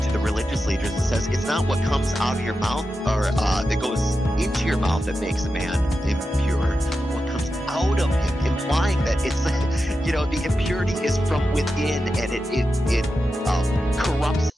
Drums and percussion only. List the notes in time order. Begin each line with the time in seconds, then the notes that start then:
0.09 mid tom
0.26 kick, shaker
0.39 shaker
0.55 kick, shaker
0.69 kick
0.84 mid tom, shaker
0.98 kick, shaker
1.15 mid tom, shaker
1.45 shaker
1.58 shaker
1.74 shaker
1.88 kick
2.04 shaker
2.16 clap, shaker
2.35 shaker
2.63 kick, mid tom, shaker
2.77 shaker
2.94 shaker
3.23 shaker
3.36 kick, shaker
3.52 mid tom, shaker
3.83 shaker
3.96 shaker
4.12 shaker
4.25 kick
4.42 shaker
4.54 clap, shaker
4.72 shaker
4.85 mid tom
5.01 kick, shaker
5.15 shaker
5.31 kick, shaker
5.44 kick
5.60 mid tom, shaker
5.74 kick, shaker
5.91 mid tom, shaker
6.21 shaker
6.34 shaker
6.50 shaker
6.63 kick
6.81 shaker
6.93 clap, shaker
7.11 shaker
7.39 kick, mid tom, shaker
7.53 shaker
7.69 shaker
7.99 shaker
8.11 kick, shaker
8.28 mid tom, shaker
8.59 shaker
8.72 shaker
8.89 shaker
9.00 kick
9.19 shaker
9.31 clap, shaker
9.48 shaker
9.60 mid tom
9.76 kick, shaker
9.90 shaker
10.06 kick, shaker
10.19 kick
10.36 mid tom, shaker
10.49 kick, shaker
10.66 mid tom, shaker
10.96 shaker
11.09 shaker
11.25 shaker
11.38 kick
11.56 shaker
11.68 clap, shaker
11.85 shaker
12.14 kick, mid tom, shaker
12.27 shaker
12.44 shaker
12.74 shaker
12.87 kick, shaker
13.03 mid tom, shaker
13.33 shaker
13.46 shaker
13.64 shaker
13.76 kick
13.93 shaker
14.05 clap, shaker
14.23 shaker
14.34 mid tom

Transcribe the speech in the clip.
to the religious leaders and says, it's not what comes out of your mouth or uh, that goes into your mouth that makes a man impure, but what comes out of him, implying that it's, you know, the impurity is from within and it it it um, corrupts